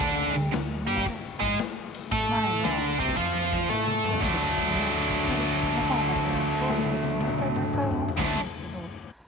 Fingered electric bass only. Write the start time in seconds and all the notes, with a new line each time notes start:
0.01 D2
0.37 D2
0.54 D2
0.89 G2
1.06 muted fingered electric bass stroke
1.42 G#2
2.12 A2
2.65 D2
3.00 C2
3.17 F2
3.70 A2
4.22 D2
8.19 D2